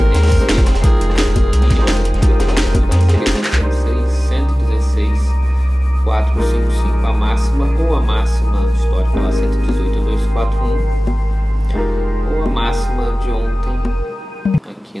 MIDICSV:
0, 0, Header, 1, 6, 480
1, 0, Start_track
1, 0, Key_signature, -3, "minor"
1, 0, Tempo, 346821
1, 1161, Time_signature, 4, 2, 24, 8
1, 20180, End_track
2, 0, Start_track
2, 0, Title_t, "Ambient pad"
2, 0, Program_c, 0, 92
2, 0, Note_on_c, 0, 70, 82
2, 0, Note_on_c, 0, 79, 73
2, 0, Note_on_c, 0, 84, 88
2, 869, Note_off_c, 0, 70, 0
2, 885, Note_off_c, 0, 84, 0
2, 926, Note_on_c, 0, 87, 91
2, 927, Note_on_c, 0, 70, 80
2, 4946, Note_off_c, 0, 79, 0
2, 4963, Note_off_c, 0, 70, 0
2, 4963, Note_off_c, 0, 87, 0
2, 5000, Note_on_c, 0, 82, 64
2, 5000, Note_on_c, 0, 86, 73
2, 5000, Note_on_c, 0, 87, 79
2, 8802, Note_off_c, 0, 82, 0
2, 8802, Note_off_c, 0, 86, 0
2, 8834, Note_on_c, 0, 70, 76
2, 8837, Note_on_c, 0, 80, 70
2, 12625, Note_off_c, 0, 87, 0
2, 12641, Note_off_c, 0, 80, 0
2, 12676, Note_on_c, 0, 79, 69
2, 12678, Note_on_c, 0, 84, 82
2, 16244, Note_off_c, 0, 84, 0
2, 16279, Note_on_c, 0, 87, 83
2, 20180, Note_off_c, 0, 70, 0
2, 20180, Note_off_c, 0, 79, 0
2, 20180, Note_off_c, 0, 87, 0
2, 20180, End_track
3, 0, Start_track
3, 0, Title_t, "Alto saxophone"
3, 0, Program_c, 1, 65
3, 0, Note_on_c, 1, 70, 110
3, 923, Note_off_c, 1, 70, 0
3, 1159, Note_on_c, 1, 68, 98
3, 1607, Note_off_c, 1, 68, 0
3, 1642, Note_on_c, 1, 68, 94
3, 3026, Note_off_c, 1, 68, 0
3, 20180, End_track
4, 0, Start_track
4, 0, Title_t, "Felt piano"
4, 0, Program_c, 2, 0
4, 0, Control_c, 2, 64, 127
4, 0, Note_on_c, 2, 56, 89
4, 0, Note_on_c, 2, 60, 84
4, 0, Note_on_c, 2, 63, 82
4, 0, Note_on_c, 2, 67, 82
4, 0, Note_on_c, 2, 70, 99
4, 0, Note_on_c, 2, 72, 82
4, 395, Note_off_c, 2, 56, 0
4, 402, Note_off_c, 2, 60, 0
4, 410, Note_off_c, 2, 63, 0
4, 419, Note_off_c, 2, 67, 0
4, 428, Note_off_c, 2, 70, 0
4, 540, Note_on_c, 2, 56, 77
4, 549, Note_on_c, 2, 60, 69
4, 557, Note_on_c, 2, 63, 71
4, 564, Note_on_c, 2, 67, 68
4, 572, Note_off_c, 2, 72, 0
4, 572, Note_on_c, 2, 72, 85
4, 895, Note_off_c, 2, 56, 0
4, 900, Note_off_c, 2, 60, 0
4, 904, Note_off_c, 2, 63, 0
4, 908, Note_off_c, 2, 67, 0
4, 912, Note_off_c, 2, 72, 0
4, 936, Control_c, 2, 64, 0
4, 1125, Note_on_c, 2, 56, 87
4, 1143, Note_on_c, 2, 63, 85
4, 1159, Note_on_c, 2, 65, 85
4, 1175, Note_on_c, 2, 79, 82
4, 1191, Note_on_c, 2, 70, 101
4, 1206, Control_c, 2, 64, 127
4, 2314, Note_off_c, 2, 56, 0
4, 2324, Note_off_c, 2, 63, 0
4, 2332, Note_off_c, 2, 65, 0
4, 2340, Note_off_c, 2, 79, 0
4, 2348, Note_off_c, 2, 70, 0
4, 2450, Note_on_c, 2, 56, 73
4, 2466, Note_on_c, 2, 63, 71
4, 2483, Note_on_c, 2, 65, 73
4, 2498, Note_on_c, 2, 79, 72
4, 2516, Note_on_c, 2, 72, 87
4, 3025, Note_off_c, 2, 56, 0
4, 3041, Note_off_c, 2, 63, 0
4, 3046, Note_on_c, 2, 56, 91
4, 3053, Note_off_c, 2, 65, 0
4, 3060, Note_off_c, 2, 79, 0
4, 3062, Note_on_c, 2, 63, 83
4, 3069, Note_off_c, 2, 72, 0
4, 3078, Note_on_c, 2, 65, 83
4, 3094, Note_on_c, 2, 67, 81
4, 3113, Note_on_c, 2, 70, 102
4, 4235, Note_off_c, 2, 56, 0
4, 4243, Note_off_c, 2, 63, 0
4, 4251, Note_off_c, 2, 65, 0
4, 4259, Note_off_c, 2, 67, 0
4, 4269, Note_off_c, 2, 70, 0
4, 4364, Note_on_c, 2, 56, 76
4, 4379, Note_on_c, 2, 63, 67
4, 4398, Note_on_c, 2, 65, 67
4, 4414, Note_on_c, 2, 67, 68
4, 4432, Note_on_c, 2, 72, 82
4, 4953, Note_off_c, 2, 56, 0
4, 4961, Note_off_c, 2, 63, 0
4, 4962, Note_on_c, 2, 58, 66
4, 4970, Note_off_c, 2, 65, 0
4, 4979, Note_off_c, 2, 67, 0
4, 4979, Note_on_c, 2, 62, 61
4, 4987, Note_off_c, 2, 72, 0
4, 4997, Note_on_c, 2, 63, 60
4, 5013, Note_on_c, 2, 67, 63
4, 5021, Control_c, 2, 64, 0
4, 5031, Note_on_c, 2, 72, 73
4, 5265, Control_c, 2, 64, 127
4, 8793, Note_off_c, 2, 58, 0
4, 8802, Note_off_c, 2, 62, 0
4, 8806, Note_on_c, 2, 56, 68
4, 8811, Note_off_c, 2, 63, 0
4, 8819, Note_off_c, 2, 67, 0
4, 8822, Note_on_c, 2, 58, 62
4, 8828, Note_off_c, 2, 72, 0
4, 8837, Note_on_c, 2, 63, 66
4, 8855, Note_on_c, 2, 65, 65
4, 8859, Control_c, 2, 64, 0
4, 8872, Note_on_c, 2, 70, 76
4, 9101, Control_c, 2, 64, 127
4, 12622, Note_off_c, 2, 56, 0
4, 12643, Note_off_c, 2, 58, 0
4, 12643, Note_on_c, 2, 56, 67
4, 12650, Note_off_c, 2, 63, 0
4, 12659, Note_off_c, 2, 65, 0
4, 12660, Note_on_c, 2, 60, 63
4, 12668, Note_off_c, 2, 70, 0
4, 12677, Note_on_c, 2, 63, 62
4, 12693, Note_on_c, 2, 67, 61
4, 12696, Control_c, 2, 64, 0
4, 12709, Note_on_c, 2, 70, 76
4, 12912, Control_c, 2, 64, 127
4, 16224, Note_off_c, 2, 56, 0
4, 16242, Note_off_c, 2, 60, 0
4, 16242, Note_off_c, 2, 63, 0
4, 16244, Note_on_c, 2, 56, 66
4, 16259, Note_off_c, 2, 67, 0
4, 16263, Note_on_c, 2, 63, 62
4, 16266, Note_off_c, 2, 70, 0
4, 16277, Note_on_c, 2, 65, 65
4, 16295, Note_on_c, 2, 67, 67
4, 16300, Control_c, 2, 64, 0
4, 16312, Note_on_c, 2, 70, 78
4, 16536, Control_c, 2, 64, 127
4, 19383, Note_off_c, 2, 56, 0
4, 19392, Note_off_c, 2, 63, 0
4, 19399, Note_off_c, 2, 65, 0
4, 19408, Note_off_c, 2, 67, 0
4, 19417, Note_off_c, 2, 70, 0
4, 20180, End_track
5, 0, Start_track
5, 0, Title_t, "Sub bass"
5, 0, Program_c, 3, 38
5, 0, Note_on_c, 3, 32, 99
5, 179, Note_off_c, 3, 32, 0
5, 197, Note_on_c, 3, 39, 85
5, 541, Note_off_c, 3, 39, 0
5, 674, Note_on_c, 3, 29, 101
5, 1020, Note_off_c, 3, 29, 0
5, 1036, Note_on_c, 3, 29, 96
5, 1146, Note_off_c, 3, 29, 0
5, 1398, Note_on_c, 3, 29, 105
5, 1741, Note_off_c, 3, 29, 0
5, 1759, Note_on_c, 3, 29, 103
5, 2100, Note_off_c, 3, 29, 0
5, 2117, Note_on_c, 3, 36, 87
5, 2461, Note_off_c, 3, 36, 0
5, 2597, Note_on_c, 3, 29, 102
5, 2941, Note_off_c, 3, 29, 0
5, 2959, Note_on_c, 3, 29, 98
5, 3067, Note_off_c, 3, 29, 0
5, 3315, Note_on_c, 3, 29, 104
5, 3660, Note_off_c, 3, 29, 0
5, 3679, Note_on_c, 3, 29, 101
5, 4020, Note_off_c, 3, 29, 0
5, 4035, Note_on_c, 3, 41, 106
5, 4380, Note_off_c, 3, 41, 0
5, 4518, Note_on_c, 3, 29, 90
5, 4629, Note_off_c, 3, 29, 0
5, 4878, Note_on_c, 3, 36, 81
5, 4987, Note_off_c, 3, 36, 0
5, 4995, Note_on_c, 3, 36, 81
5, 8814, Note_off_c, 3, 36, 0
5, 8838, Note_on_c, 3, 34, 84
5, 12656, Note_off_c, 3, 34, 0
5, 12673, Note_on_c, 3, 32, 81
5, 16254, Note_off_c, 3, 32, 0
5, 16277, Note_on_c, 3, 29, 87
5, 19399, Note_off_c, 3, 29, 0
5, 20180, End_track
6, 0, Start_track
6, 0, Title_t, "Drums"
6, 81, Note_on_c, 9, 37, 33
6, 201, Note_on_c, 9, 42, 91
6, 209, Note_on_c, 9, 38, 100
6, 215, Note_off_c, 9, 42, 0
6, 215, Note_on_c, 9, 42, 90
6, 220, Note_off_c, 9, 37, 0
6, 320, Note_off_c, 9, 38, 0
6, 320, Note_on_c, 9, 38, 94
6, 321, Note_off_c, 9, 42, 0
6, 321, Note_on_c, 9, 42, 75
6, 324, Note_off_c, 9, 42, 0
6, 324, Note_on_c, 9, 42, 38
6, 380, Note_off_c, 9, 42, 0
6, 380, Note_on_c, 9, 42, 76
6, 383, Note_off_c, 9, 38, 0
6, 383, Note_on_c, 9, 38, 85
6, 432, Note_off_c, 9, 42, 0
6, 432, Note_on_c, 9, 42, 75
6, 441, Note_on_c, 9, 36, 61
6, 442, Note_off_c, 9, 42, 0
6, 442, Note_on_c, 9, 42, 65
6, 521, Note_off_c, 9, 38, 0
6, 562, Note_on_c, 9, 38, 34
6, 579, Note_off_c, 9, 36, 0
6, 581, Note_off_c, 9, 42, 0
6, 677, Note_on_c, 9, 42, 75
6, 682, Note_off_c, 9, 38, 0
6, 682, Note_off_c, 9, 42, 0
6, 682, Note_on_c, 9, 38, 119
6, 682, Note_on_c, 9, 42, 93
6, 688, Note_off_c, 9, 38, 0
6, 688, Note_on_c, 9, 38, 110
6, 796, Note_off_c, 9, 38, 0
6, 796, Note_on_c, 9, 38, 114
6, 801, Note_on_c, 9, 36, 100
6, 804, Note_off_c, 9, 42, 0
6, 804, Note_on_c, 9, 37, 55
6, 804, Note_on_c, 9, 42, 36
6, 805, Note_off_c, 9, 42, 0
6, 805, Note_on_c, 9, 42, 80
6, 912, Note_off_c, 9, 42, 0
6, 912, Note_on_c, 9, 42, 94
6, 922, Note_off_c, 9, 37, 0
6, 922, Note_off_c, 9, 42, 0
6, 922, Note_on_c, 9, 37, 55
6, 922, Note_on_c, 9, 42, 66
6, 926, Note_off_c, 9, 38, 0
6, 926, Note_on_c, 9, 38, 120
6, 939, Note_off_c, 9, 36, 0
6, 1034, Note_off_c, 9, 38, 0
6, 1034, Note_on_c, 9, 38, 100
6, 1042, Note_off_c, 9, 42, 0
6, 1042, Note_on_c, 9, 42, 35
6, 1047, Note_off_c, 9, 42, 0
6, 1047, Note_on_c, 9, 42, 76
6, 1061, Note_off_c, 9, 37, 0
6, 1159, Note_off_c, 9, 42, 0
6, 1159, Note_on_c, 9, 42, 98
6, 1160, Note_on_c, 9, 36, 118
6, 1172, Note_off_c, 9, 38, 0
6, 1172, Note_off_c, 9, 42, 0
6, 1172, Note_on_c, 9, 42, 91
6, 1298, Note_off_c, 9, 36, 0
6, 1310, Note_off_c, 9, 42, 0
6, 1400, Note_on_c, 9, 42, 64
6, 1401, Note_off_c, 9, 42, 0
6, 1401, Note_on_c, 9, 42, 69
6, 1520, Note_on_c, 9, 38, 45
6, 1521, Note_on_c, 9, 37, 48
6, 1539, Note_off_c, 9, 42, 0
6, 1638, Note_on_c, 9, 42, 89
6, 1639, Note_off_c, 9, 38, 0
6, 1639, Note_off_c, 9, 42, 0
6, 1639, Note_on_c, 9, 38, 115
6, 1639, Note_on_c, 9, 42, 93
6, 1643, Note_off_c, 9, 38, 0
6, 1643, Note_on_c, 9, 38, 104
6, 1659, Note_off_c, 9, 37, 0
6, 1778, Note_off_c, 9, 42, 0
6, 1781, Note_off_c, 9, 38, 0
6, 1879, Note_on_c, 9, 42, 67
6, 1880, Note_on_c, 9, 36, 60
6, 1882, Note_on_c, 9, 60, 61
6, 1885, Note_off_c, 9, 42, 0
6, 1885, Note_on_c, 9, 42, 68
6, 2019, Note_off_c, 9, 36, 0
6, 2021, Note_off_c, 9, 60, 0
6, 2024, Note_off_c, 9, 42, 0
6, 2116, Note_on_c, 9, 42, 100
6, 2120, Note_off_c, 9, 42, 0
6, 2120, Note_on_c, 9, 42, 95
6, 2240, Note_on_c, 9, 38, 57
6, 2243, Note_off_c, 9, 42, 0
6, 2243, Note_on_c, 9, 42, 40
6, 2360, Note_off_c, 9, 42, 0
6, 2360, Note_on_c, 9, 36, 104
6, 2360, Note_on_c, 9, 42, 70
6, 2362, Note_off_c, 9, 38, 0
6, 2362, Note_off_c, 9, 42, 0
6, 2362, Note_on_c, 9, 38, 35
6, 2362, Note_on_c, 9, 42, 68
6, 2480, Note_off_c, 9, 38, 0
6, 2480, Note_on_c, 9, 38, 51
6, 2499, Note_off_c, 9, 36, 0
6, 2500, Note_off_c, 9, 42, 0
6, 2597, Note_off_c, 9, 38, 0
6, 2597, Note_on_c, 9, 38, 117
6, 2602, Note_off_c, 9, 38, 0
6, 2602, Note_on_c, 9, 38, 118
6, 2602, Note_on_c, 9, 42, 100
6, 2603, Note_off_c, 9, 42, 0
6, 2603, Note_on_c, 9, 42, 90
6, 2723, Note_off_c, 9, 42, 0
6, 2723, Note_on_c, 9, 42, 39
6, 2740, Note_off_c, 9, 38, 0
6, 2840, Note_off_c, 9, 42, 0
6, 2840, Note_on_c, 9, 42, 77
6, 2841, Note_off_c, 9, 42, 0
6, 2841, Note_on_c, 9, 42, 70
6, 2964, Note_off_c, 9, 42, 0
6, 2964, Note_on_c, 9, 38, 35
6, 2964, Note_on_c, 9, 42, 37
6, 3072, Note_off_c, 9, 42, 0
6, 3072, Note_on_c, 9, 42, 96
6, 3081, Note_on_c, 9, 36, 113
6, 3082, Note_off_c, 9, 42, 0
6, 3082, Note_on_c, 9, 42, 96
6, 3102, Note_off_c, 9, 38, 0
6, 3219, Note_off_c, 9, 36, 0
6, 3221, Note_off_c, 9, 42, 0
6, 3317, Note_on_c, 9, 38, 113
6, 3323, Note_on_c, 9, 42, 71
6, 3327, Note_off_c, 9, 42, 0
6, 3327, Note_on_c, 9, 42, 78
6, 3436, Note_off_c, 9, 38, 0
6, 3436, Note_on_c, 9, 38, 101
6, 3438, Note_off_c, 9, 42, 0
6, 3438, Note_on_c, 9, 42, 83
6, 3444, Note_on_c, 9, 37, 51
6, 3554, Note_off_c, 9, 38, 0
6, 3554, Note_on_c, 9, 38, 115
6, 3561, Note_off_c, 9, 38, 0
6, 3561, Note_off_c, 9, 42, 0
6, 3561, Note_on_c, 9, 38, 113
6, 3561, Note_on_c, 9, 42, 97
6, 3564, Note_on_c, 9, 46, 79
6, 3583, Note_off_c, 9, 37, 0
6, 3699, Note_off_c, 9, 38, 0
6, 3699, Note_off_c, 9, 42, 0
6, 3703, Note_off_c, 9, 46, 0
6, 3798, Note_on_c, 9, 60, 62
6, 3801, Note_on_c, 9, 36, 60
6, 3802, Note_on_c, 9, 42, 68
6, 3803, Note_off_c, 9, 42, 0
6, 3803, Note_on_c, 9, 42, 65
6, 3921, Note_on_c, 9, 37, 34
6, 3937, Note_off_c, 9, 60, 0
6, 3939, Note_off_c, 9, 36, 0
6, 3941, Note_off_c, 9, 42, 0
6, 4030, Note_on_c, 9, 38, 116
6, 4035, Note_on_c, 9, 42, 78
6, 4041, Note_off_c, 9, 42, 0
6, 4041, Note_on_c, 9, 42, 99
6, 4059, Note_off_c, 9, 37, 0
6, 4155, Note_off_c, 9, 42, 0
6, 4155, Note_on_c, 9, 42, 42
6, 4163, Note_off_c, 9, 42, 0
6, 4163, Note_on_c, 9, 42, 39
6, 4168, Note_off_c, 9, 38, 0
6, 4271, Note_on_c, 9, 38, 116
6, 4281, Note_off_c, 9, 42, 0
6, 4281, Note_on_c, 9, 42, 67
6, 4288, Note_off_c, 9, 42, 0
6, 4288, Note_on_c, 9, 42, 75
6, 4394, Note_off_c, 9, 42, 0
6, 4394, Note_on_c, 9, 42, 37
6, 4410, Note_off_c, 9, 38, 0
6, 4518, Note_off_c, 9, 42, 0
6, 4518, Note_on_c, 9, 42, 67
6, 4521, Note_off_c, 9, 42, 0
6, 4521, Note_on_c, 9, 38, 121
6, 4521, Note_on_c, 9, 42, 101
6, 4642, Note_off_c, 9, 42, 0
6, 4642, Note_on_c, 9, 37, 55
6, 4642, Note_on_c, 9, 42, 40
6, 4647, Note_off_c, 9, 42, 0
6, 4647, Note_on_c, 9, 42, 76
6, 4649, Note_off_c, 9, 38, 0
6, 4649, Note_on_c, 9, 38, 109
6, 4761, Note_off_c, 9, 42, 0
6, 4761, Note_on_c, 9, 42, 44
6, 4762, Note_off_c, 9, 42, 0
6, 4762, Note_on_c, 9, 39, 89
6, 4762, Note_on_c, 9, 42, 70
6, 4780, Note_off_c, 9, 37, 0
6, 4787, Note_off_c, 9, 38, 0
6, 4880, Note_off_c, 9, 39, 0
6, 4880, Note_off_c, 9, 42, 0
6, 4880, Note_on_c, 9, 39, 99
6, 4880, Note_on_c, 9, 42, 38
6, 4887, Note_off_c, 9, 42, 0
6, 4887, Note_on_c, 9, 42, 60
6, 5018, Note_off_c, 9, 39, 0
6, 5025, Note_off_c, 9, 42, 0
6, 13406, Note_on_c, 9, 60, 61
6, 13544, Note_off_c, 9, 60, 0
6, 15323, Note_on_c, 9, 60, 54
6, 15462, Note_off_c, 9, 60, 0
6, 17241, Note_on_c, 9, 60, 57
6, 17379, Note_off_c, 9, 60, 0
6, 19166, Note_on_c, 9, 60, 58
6, 19305, Note_off_c, 9, 60, 0
6, 20003, Note_on_c, 9, 48, 47
6, 20122, Note_on_c, 9, 47, 70
6, 20142, Note_off_c, 9, 48, 0
6, 20180, Note_off_c, 9, 47, 0
6, 20180, End_track
0, 0, End_of_file